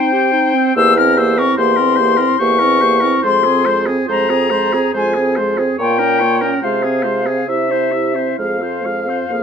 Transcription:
Already playing: french horn C4, clarinet D#4, oboe C5, flute G5
0.12 clarinet G4
0.32 clarinet D#4
0.54 clarinet C4
0.76 bassoon E2, french horn A#3, clarinet G4, oboe C5, flute E6
0.96 french horn C4, clarinet E4, oboe A#4, flute F6
1.17 french horn A#3, clarinet G4, oboe C5, flute E6
1.38 french horn C4, clarinet E4, oboe A#4, flute C#6
1.57 bassoon E2, french horn A#3, clarinet G4, oboe C5, flute C6
1.76 french horn C4, clarinet E4, oboe A#4
1.96 clarinet G4, oboe C5
2.00 french horn A#3
2.17 french horn C4, clarinet E4, oboe A#4
2.38 bassoon E2, french horn A#3, clarinet G4, oboe C5, flute C#6
2.59 french horn C4, clarinet E4, oboe A#4
2.81 french horn A#3, clarinet G4, oboe C5
3.00 french horn C4, clarinet E4, oboe A#4
3.22 bassoon F2, french horn G#3, clarinet F4, oboe C5, flute C6
3.43 french horn C4, clarinet G#4, oboe G#4
3.64 french horn G#3, clarinet F4, oboe C5
3.86 french horn C4, clarinet G#4, oboe G#4
4.06 bassoon F2, french horn G#3, clarinet F4, oboe C5, flute A#5
4.30 french horn C4, clarinet G#4, oboe G#4
4.51 french horn G#3, clarinet F4, oboe C5
4.73 french horn C4, oboe G#4, clarinet G#4
4.93 bassoon F2, french horn G#3, clarinet F4, oboe C5, flute G#5
5.14 french horn C4, oboe G#4, clarinet G#4
5.36 french horn G#3, clarinet F4, oboe C5
5.58 french horn C4, oboe G#4, clarinet G#4
5.78 bassoon A#2, french horn A#3, clarinet F4, oboe C#5, flute G5
5.98 french horn C#4, clarinet C#4, oboe A#4
6.20 french horn A#3, clarinet F4, oboe C#5
6.41 french horn C#4, clarinet C#4, oboe A#4
6.62 bassoon C3, french horn G#3, clarinet F4, oboe C5, flute F5
6.83 french horn C4, oboe G#4, clarinet G#4
7.03 french horn G#3, clarinet F4, oboe C5
7.26 french horn C4, oboe G#4, clarinet G#4
7.48 bassoon C3, french horn E4, clarinet G4, oboe E5, flute E5
7.71 french horn C4, clarinet E4, oboe C5
7.92 french horn E4, clarinet G4, oboe E5
8.15 french horn C4, clarinet E4, oboe C5
8.38 bassoon F2, french horn G#3, clarinet G#4, oboe F5, flute F5
8.61 french horn C4, clarinet F4, oboe C5
8.84 french horn G#3, clarinet G#4, oboe F5
9.07 french horn C4, clarinet F4, oboe C5
9.30 bassoon F2, french horn A#3, clarinet G#4, oboe F5

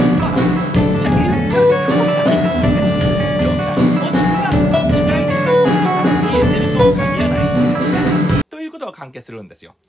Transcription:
Already playing: tine electric piano D3 F#3 A3 D4, clean electric guitar F#4, soprano saxophone D5
0.00 fingered electric bass B2
0.17 clean electric guitar E4, kick, closed hi-hat
0.36 fingered electric bass B1, clean electric guitar F#4, snare, closed hi-hat
0.56 clean electric guitar E4, closed hi-hat
0.73 fingered electric bass B1, tine electric piano D3 F#3 A3 D4, clean electric guitar D4, soprano saxophone A4, kick, closed hi-hat
0.93 fingered electric bass A1, clean electric guitar D4, closed hi-hat
1.04 fingered electric bass E2, soprano saxophone G#4
1.12 kick, closed hi-hat
1.31 clean electric guitar C#4, soprano saxophone A4, closed hi-hat
1.50 fingered electric bass A1, clean electric guitar D4, soprano saxophone B4, closed hi-hat
1.69 clean electric guitar F#4, soprano saxophone C#5, closed hi-hat
1.88 soprano saxophone D5, snare, closed hi-hat
2.07 clean electric guitar E4, closed hi-hat
2.26 clean electric guitar F#4, soprano saxophone E5, snare, closed hi-hat
2.36 fingered electric bass F#2
2.45 clean electric guitar E4, closed hi-hat
2.54 fingered electric bass E2
2.62 fingered electric bass E2, tine electric piano D3 F#3 A3 D4, clean electric guitar D4, soprano saxophone D5, kick, closed hi-hat
2.82 fingered electric bass F#2, clean electric guitar D4, snare, closed hi-hat
2.92 fingered electric bass B1
3.01 kick, closed hi-hat
3.20 clean electric guitar C#4, closed hi-hat
3.39 fingered electric bass E2, clean electric guitar D4, closed hi-hat
3.58 clean electric guitar F#4, closed hi-hat
3.77 fingered electric bass B2, snare, closed hi-hat
3.96 clean electric guitar E4, closed hi-hat
4.13 fingered electric bass B1, clean electric guitar F#4, tine electric piano G#5, snare, closed hi-hat
4.33 clean electric guitar E4, closed hi-hat
4.50 fingered electric bass B1, tine electric piano D3 F#3 A3 D4, clean electric guitar D4, kick, closed hi-hat
4.71 fingered electric bass A1, clean electric guitar D4, soprano saxophone E5, closed hi-hat
4.82 fingered electric bass E2
4.89 soprano saxophone D5, kick, snare, closed hi-hat
5.08 clean electric guitar C#4, closed hi-hat
5.27 fingered electric bass A1, clean electric guitar D4, soprano saxophone C#5, closed hi-hat
5.46 clean electric guitar F#4, soprano saxophone B4, closed hi-hat
5.65 soprano saxophone G#4, snare, closed hi-hat
5.85 clean electric guitar E4, soprano saxophone F#4, closed hi-hat
6.03 clean electric guitar F#4, soprano saxophone G#4, snare, closed hi-hat
6.13 fingered electric bass F#2
6.22 clean electric guitar E4, soprano saxophone G#4, closed hi-hat
6.32 fingered electric bass E2, soprano saxophone B4
6.41 fingered electric bass E2, tine electric piano D3 F#3 A3 D4, clean electric guitar D4, soprano saxophone A4, kick, closed hi-hat
6.60 fingered electric bass F#2, clean electric guitar D4, closed hi-hat
6.70 fingered electric bass B1
6.79 soprano saxophone B4, kick, closed hi-hat
6.98 clean electric guitar C#4, soprano saxophone C#5, closed hi-hat
7.16 fingered electric bass E2, clean electric guitar D4, soprano saxophone D5, closed hi-hat
7.35 clean electric guitar F#4, kick, closed hi-hat
7.54 fingered electric bass B2, snare
7.75 clean electric guitar E4
7.80 snare
7.92 fingered electric bass B1, clean electric guitar F#4, snare
8.05 snare
8.12 clean electric guitar E4
8.29 fingered electric bass B1, clean electric guitar E4, kick, crash

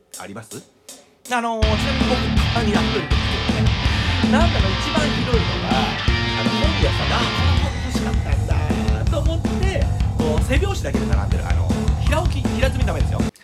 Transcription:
0.14 closed hi-hat
0.51 closed hi-hat
0.89 closed hi-hat
1.25 closed hi-hat
1.62 picked electric bass D1, distorted electric guitar D2 A2 D3, kick, crash
1.99 picked electric bass C2, distorted electric guitar C3 G3 C4, snare, crash
2.18 picked electric bass D1, distorted electric guitar D2 A2
2.37 picked electric bass D1, distorted electric guitar D2 A2 D3, kick, crash
2.55 picked electric bass D1, distorted electric guitar D2 A2
2.74 picked electric bass C2, distorted electric guitar C3 G3 C4, snare, crash
3.11 picked electric bass D1, distorted electric guitar D2 A2 D3, kick, crash
3.31 snare
3.48 picked electric bass D1, distorted electric guitar D2 A2, snare, crash
3.66 picked electric bass G1, distorted electric guitar G2 D3 G3, kick
3.85 picked electric bass D1, distorted electric guitar D2 A2 D3, kick, crash
4.04 picked electric bass F1, distorted electric guitar F2 C3 F3
4.22 picked electric bass D1, distorted electric guitar D2 A2, snare, crash
4.41 picked electric bass D1, distorted electric guitar D2 A2 D3, kick
4.59 picked electric bass A#1, distorted electric guitar A#2 F3 A#3, kick, crash
4.79 snare
4.96 picked electric bass G1, distorted electric guitar G2 D3 G3, snare, crash
5.15 picked electric bass A#1, distorted electric guitar A#2 F3
5.33 picked electric bass A#1, distorted electric guitar A#2 F3 A#3, kick, crash
5.52 picked electric bass A#1, distorted electric guitar A#2 F3
5.71 picked electric bass G1, distorted electric guitar G2 D3 G3, snare, crash
6.08 picked electric bass A#2, distorted electric guitar A#3 F4 A#4, kick, crash
6.27 snare
6.45 snare, crash
6.63 picked electric bass G2, distorted electric guitar G3 D4 G4, kick
6.82 picked electric bass A#1, distorted electric guitar A#2 F3 A#3, kick, crash
7.01 picked electric bass C#2, distorted electric guitar C#3 G#3 C#4
7.19 picked electric bass A#1, distorted electric guitar A#2 F3 A#3, snare
7.39 floor tom
7.57 picked electric bass D1, kick, crash
7.94 picked electric bass C2, snare, open hi-hat
8.14 picked electric bass D1, kick, snare
8.32 picked electric bass G1, kick, open hi-hat
8.51 picked electric bass F1, kick
8.69 picked electric bass D1, snare, open hi-hat
8.88 picked electric bass D1, kick
9.07 picked electric bass C2, kick, open hi-hat
9.26 picked electric bass D1, kick
9.44 picked electric bass D1, snare, open hi-hat
9.63 picked electric bass D1, kick
9.82 picked electric bass G1, kick, open hi-hat
10.00 picked electric bass D1, kick
10.19 picked electric bass D1, snare, open hi-hat
10.38 picked electric bass C2, kick
10.56 picked electric bass D1, kick, open hi-hat
10.94 picked electric bass C2, snare, open hi-hat
11.13 picked electric bass D1, kick
11.31 picked electric bass G1, kick, open hi-hat
11.50 picked electric bass F1, kick
11.69 picked electric bass D1, snare, open hi-hat
11.88 picked electric bass D1, kick
12.06 picked electric bass C2, kick, open hi-hat
12.25 picked electric bass D1, kick
12.44 picked electric bass D1, snare, open hi-hat
12.63 picked electric bass D1, kick
12.82 picked electric bass G1, kick, open hi-hat
13.00 picked electric bass D1, kick
13.19 picked electric bass D1, snare, open hi-hat

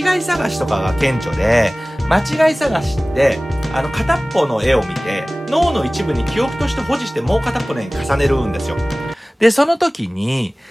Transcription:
Already playing: upright piano F4 G4, muted trumpet G4
0.00 upright piano D#3 D4 F4 G4, closed hi-hat
0.20 closed hi-hat
0.33 upright bass D#2, upright piano D#3 D4 F4 G4, closed hi-hat
0.54 muted trumpet G4
0.66 upright piano D#3 D4 F4 G4, muted trumpet A#4, closed hi-hat
0.86 upright bass A#1, kick, closed hi-hat
1.01 snare, closed hi-hat
1.20 closed hi-hat
1.33 upright bass D#2, kick, closed hi-hat
1.52 closed hi-hat
1.67 closed hi-hat
1.86 closed hi-hat
1.99 upright bass C2, muted trumpet A#4, kick, closed hi-hat
2.18 closed hi-hat
2.33 snare, closed hi-hat
2.64 upright bass D2, upright piano D#3 D4 F4 G4, closed hi-hat
2.84 kick, closed hi-hat
2.97 upright bass D#2, upright piano D#3 D4 F4 G4, kick, closed hi-hat
3.17 muted trumpet G4
3.29 upright piano D#3 D4 F4 G4, muted trumpet A#4, closed hi-hat
3.50 upright bass A#1, kick, closed hi-hat
3.63 finger snap, snare, closed hi-hat
3.84 closed hi-hat
3.97 upright bass C2, kick, closed hi-hat
4.16 closed hi-hat
4.31 closed hi-hat
4.63 upright bass D2, muted trumpet G4, kick, closed hi-hat
4.82 closed hi-hat
4.96 finger snap, snare, closed hi-hat
5.28 upright piano D#3 D4 F4 G4, closed hi-hat
5.48 closed hi-hat
5.60 upright bass D#2, upright piano D#3 D4 F4 G4, closed hi-hat
5.80 muted trumpet G4
5.94 upright piano D#3 D4 F4 G4, muted trumpet A#4, closed hi-hat
6.14 upright bass A#1, kick, closed hi-hat
6.27 finger snap, snare, closed hi-hat
6.48 closed hi-hat
6.60 upright bass D#2, kick, closed hi-hat
6.79 closed hi-hat
6.95 closed hi-hat
7.26 upright bass C2, muted trumpet A#4, kick, closed hi-hat
7.46 closed hi-hat
7.60 finger snap, snare, closed hi-hat
7.91 upright bass D2, upright piano D#3 D4 F4 G4, closed hi-hat
8.11 kick, closed hi-hat
8.25 upright bass D#2, upright piano D#3 D4 F4 G4, kick, closed hi-hat
8.43 muted trumpet G4
8.56 upright piano D#3 D4 F4 G4, muted trumpet A#4, closed hi-hat
8.77 upright bass A#1, kick, closed hi-hat
8.90 finger snap, snare, closed hi-hat

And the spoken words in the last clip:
違い探しとかが顕著で、間違い探しって、あの、片っぽの絵を見て、脳の一部に記憶として保持してもう片っぽの絵に重ねるんですよ。で、その時に、